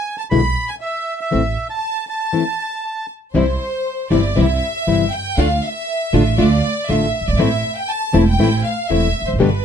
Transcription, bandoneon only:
0.00 0.16 G#5 medium
0.18 0.24 A5 medium
0.30 0.70 B5 medium
0.69 0.75 G#5 medium
0.81 1.20 E5 medium
1.21 1.67 E5 medium
1.70 2.05 A5 medium
2.09 3.06 A5 medium

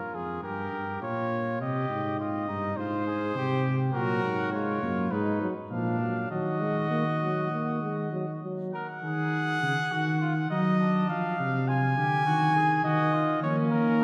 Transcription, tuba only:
0.13 0.42 F2 medium
0.42 0.72 G2 medium
0.72 1.01 G2 medium
1.02 1.62 A#2 medium
1.60 1.89 C3 medium
1.89 2.50 G#2 medium
2.48 2.77 G2 medium
2.77 3.34 G#2 medium
3.35 3.93 C3 medium
3.94 4.23 A#2 medium
4.24 4.81 G#2 medium
4.83 5.11 F#2 medium
5.12 5.49 G#2 medium
5.71 6.27 A#2 medium
6.31 8.39 D#3 medium
9.03 9.58 D#3 medium
9.63 9.76 C#3 medium
9.92 10.50 D#3 loud
10.51 11.08 F#3 loud
11.10 11.38 F3 medium
11.39 11.96 C3 medium
11.97 12.28 D3 medium
12.27 12.84 D#3 medium
12.85 13.42 D#3 loud
13.43 13.72 F3 medium
13.73 14.03 D#3 medium

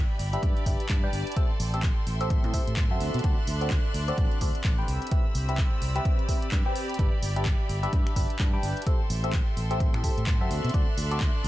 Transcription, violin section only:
0.00 1.35 G4 medium
0.00 1.35 E5 medium
0.00 1.35 B5 medium
1.37 2.99 A4 medium
1.37 2.99 G5 medium
1.37 4.85 C6 medium
3.01 4.86 D5 medium
3.01 4.86 F#6 loud
4.88 6.97 C4 medium
4.88 8.82 B5 medium
4.88 6.97 E6 loud
6.99 8.85 G4 medium
6.99 8.85 E5 medium
8.86 10.49 A4 medium
8.86 10.49 G5 medium
8.86 11.47 C6 medium
10.51 11.47 D5 medium
10.51 11.47 F#6 medium

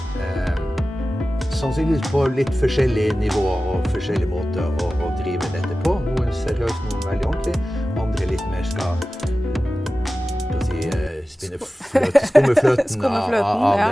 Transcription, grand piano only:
0.00 0.13 B3 medium
0.00 0.34 E4 medium
0.00 0.55 G4 medium
0.00 0.78 B4 medium
0.00 0.78 B5 medium
0.15 0.78 B3 medium
0.35 0.78 E4 medium
0.57 0.78 G4 medium
0.78 1.82 A3 medium
0.99 2.03 C4 medium
1.20 2.24 E4 medium
1.41 2.47 A4 medium
1.62 2.47 A5 loud
1.83 2.47 A3 medium
2.04 2.47 C4 medium
2.26 2.47 E4 medium
2.47 3.51 F#3 medium
2.68 3.72 B3 medium
2.89 3.93 D#4 medium
3.10 4.16 F#4 medium
3.31 4.16 F#5 loud
3.52 4.14 F#3 medium
3.74 4.16 B3 medium
3.95 4.16 D#4 medium
4.16 5.20 F#3 loud
4.37 5.41 A3 medium
4.58 5.62 D4 medium
4.79 5.85 F#4 medium
5.00 5.85 F#5 medium
5.21 5.85 F#3 medium
5.43 5.85 A3 medium
5.64 5.85 D4 medium
5.85 6.89 B3 medium
6.06 7.10 E4 medium
6.27 7.31 G4 medium
6.48 7.54 B4 medium
6.69 7.54 B5 medium
6.91 7.54 B3 medium
7.12 7.54 E4 medium
7.33 7.54 G4 medium
7.54 8.58 A3 medium
7.75 8.79 C4 medium
7.96 9.00 E4 medium
8.17 9.23 A4 medium
8.38 9.23 A5 medium
8.60 9.23 A3 medium
8.80 9.23 C4 medium
9.02 9.23 E4 medium
9.23 10.27 F#3 medium
9.44 10.48 B3 medium
9.65 10.69 D#4 medium
9.86 10.92 F#4 medium
10.07 10.92 F#5 loud
10.28 10.90 F#3 medium
10.50 10.92 B3 medium
10.71 10.92 D#4 medium
10.92 11.07 F#3 loud

